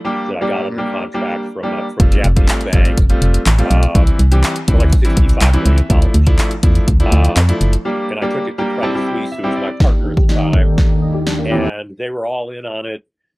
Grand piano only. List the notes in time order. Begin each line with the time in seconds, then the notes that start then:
0.05 G3 A#3 D4 G4
0.41 G3 A#3 D4 G4
0.78 G3 A#3 D4 G4
1.14 G3 A#3 D4 G4
1.63 G3 A#3 D4 G4
2.00 G3 A3 C4 F4
2.36 G3 A3 C4 F4
2.73 G3 A3 C4 F4
3.10 G3 A3 C4 F4
3.58 G3 A3 C4 F4
3.95 E3 G3 C4 E4
4.31 E3 G3 C4 G4
4.68 E3 G3 C4 E4
5.05 E3 G3 C4 E4
5.41 G5
5.53 E3 G3 C4 E4
5.66 E5
5.90 F3 A3 D4 E4
6.26 F3 A3 D4 E4
6.63 F3 A3 D4 E4
7.00 F3 A3 D4 E4
7.48 F3 A3 D4 E4
7.85 G3 A#3 D4 G4
8.22 G3 A#3 D4 G4
8.58 G3 A#3 D4 G4 A#5
8.83 G3 C4 E4 G4 A5
8.95 G3 C4 E4 G4
9.07 G5
9.32 E5
9.43 G3 C4 E4 G4
9.56 D5
9.80 A#3 D4 D#4 G4
10.29 A#3 D4 D#4 G4
10.53 A#3 D4 D#4 A4
11.51 E3 A#3 C4 E4 G4